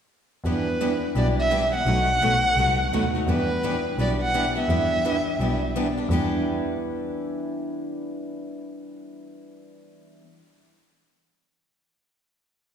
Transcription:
0.44 double bass E2, steel-string acoustic guitar E3 G3 B3 D4 E4 G4 B4, violin B4
0.81 steel-string acoustic guitar E3 G3 B3 D4 E4 G4 B4
1.15 double bass B1, steel-string acoustic guitar E3 G3 B3 D4 E4 G4 B4, violin D5
1.39 violin E5
1.50 steel-string acoustic guitar E3 G3 B3 D4 E4 G4 B4
1.73 steel-string acoustic guitar B3 D4 G4, violin F#5
1.85 double bass B1, steel-string acoustic guitar B2 F#3 A3 D#4 F#4 B4
2.21 double bass B1, steel-string acoustic guitar B2 F#3 A3 D#4 F#4 B4
2.56 double bass C2, steel-string acoustic guitar B2 F#3 A3 D#4 F#4 B4
2.92 double bass D#2, steel-string acoustic guitar B2 F#3 A3 D#4 F#4 B4
3.15 steel-string acoustic guitar A3 D#4 F#4
3.27 double bass E2, steel-string acoustic guitar E3 G3 B3 D4 E4 G4 B4
3.31 violin B4
3.63 steel-string acoustic guitar E3 G3 B3 D4 E4 G4 B4
3.97 double bass B1, steel-string acoustic guitar E3 G3 B3 D4 E4 G4 B4, violin D5
4.22 violin F#5
4.34 steel-string acoustic guitar E3 G3 B3 D4 E4 G4 B4
4.55 steel-string acoustic guitar B3 D4 G4, violin E5
4.68 double bass E2, steel-string acoustic guitar E3 G3 B3 D4 E4 G4 B4
5.05 steel-string acoustic guitar E3 G3 B3 D4 E4 G4 B4
5.39 double bass B1, steel-string acoustic guitar E3 G3 B3 D4 E4 G4 B4
5.76 steel-string acoustic guitar E3 G3 B3 D4 E4 G4 B4
5.98 steel-string acoustic guitar B3 D4 G4
6.09 double bass E2, steel-string acoustic guitar E3 G3 B3 D4
6.13 steel-string acoustic guitar E4 G4 B4

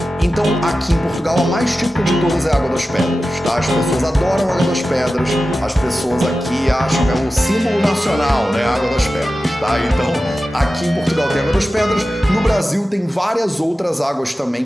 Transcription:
0.00 grand piano F1
0.21 muted clean electric guitar stroke, kick, closed hi-hat
0.33 grand piano G#1
0.44 clean electric guitar F3 C4 F4 G#4, closed hi-hat
0.67 grand piano C2, muted clean electric guitar stroke, closed hi-hat
0.90 grand piano F1, muted clean electric guitar stroke, kick, closed hi-hat
1.14 muted clean electric guitar stroke, closed hi-hat
1.26 grand piano F1
1.36 clean electric guitar F3 C4 F4 G#4, snare, closed hi-hat
1.60 grand piano F1, muted clean electric guitar stroke, closed hi-hat
1.83 muted clean electric guitar stroke, closed hi-hat
1.95 grand piano G#1
2.06 clean electric guitar F3 C4 F4 G#4, closed hi-hat
2.29 grand piano C2, muted clean electric guitar stroke, closed hi-hat
2.52 grand piano F1, muted clean electric guitar stroke, kick, closed hi-hat
2.75 muted clean electric guitar stroke, closed hi-hat
2.89 grand piano F1
2.98 clean electric guitar F3 C4 F4 G#4, snare, closed hi-hat
3.22 grand piano F1, muted clean electric guitar stroke, closed hi-hat
3.45 muted clean electric guitar stroke, closed hi-hat
3.57 grand piano G#1
3.68 clean electric guitar F3 C4 F4 G#4, closed hi-hat
3.92 grand piano C2, muted clean electric guitar stroke, closed hi-hat
4.15 grand piano F1, muted clean electric guitar stroke, kick, closed hi-hat
4.37 muted clean electric guitar stroke, closed hi-hat
4.49 grand piano F1
4.60 clean electric guitar F3 C4 F4 G#4, snare, closed hi-hat
4.83 grand piano F1, muted clean electric guitar stroke, closed hi-hat
5.07 muted clean electric guitar stroke, closed hi-hat
5.18 grand piano G#1
5.29 clean electric guitar F3 C4 F4 G#4, closed hi-hat
5.52 grand piano C2, muted clean electric guitar stroke, closed hi-hat
5.76 grand piano F1, muted clean electric guitar stroke, kick, closed hi-hat
5.98 muted clean electric guitar stroke, closed hi-hat
6.10 grand piano F1
6.21 clean electric guitar F3 C4 F4 G#4, snare, closed hi-hat
6.45 grand piano F1, muted clean electric guitar stroke, closed hi-hat
6.68 muted clean electric guitar stroke, kick
6.80 grand piano G#1
6.91 clean electric guitar F3 C4 F4 G#4, snare
7.03 kick
7.14 grand piano C2, muted clean electric guitar stroke, snare
7.37 grand piano F2, lead electric guitar C5, kick, crash
7.60 closed hi-hat
7.83 lead electric guitar G#4, snare, closed hi-hat
8.06 grand piano D2, lead electric guitar A#4, closed hi-hat
8.29 grand piano G#2, kick, closed hi-hat
8.53 grand piano G#2, closed hi-hat
8.64 grand piano C2
8.75 lead electric guitar C5, closed hi-hat
8.98 grand piano D2, lead electric guitar A4, kick, closed hi-hat
9.22 lead electric guitar G4, closed hi-hat
9.44 lead electric guitar A4, snare, closed hi-hat
9.67 grand piano C2, closed hi-hat
9.91 grand piano F2, lead electric guitar C5, kick, closed hi-hat
10.14 grand piano F2, lead electric guitar D5, closed hi-hat
10.25 grand piano D2
10.37 lead electric guitar D5, closed hi-hat
10.61 grand piano E2, lead electric guitar D#5, kick, closed hi-hat
10.84 closed hi-hat
11.07 lead electric guitar B4, snare, closed hi-hat
11.30 grand piano C#2, closed hi-hat
11.53 grand piano G#2, lead electric guitar A#4, kick, closed hi-hat
11.77 grand piano G#2, lead electric guitar G#4, closed hi-hat
11.89 grand piano A#1
12.00 lead electric guitar B4, closed hi-hat
12.23 grand piano G#1, lead electric guitar G#4, kick, closed hi-hat
12.46 lead electric guitar A#4, kick, closed hi-hat

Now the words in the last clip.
então, aqui em Portugal, a mais típica de todas é a água das pedras, tá? As pessoas adoram a água das pedras, as pessoas aqui acham que é o símbolo nacional, né? A água das pedras, tá? Então, aqui em Portugal tem água das pedras, no Brasil tem várias outras águas também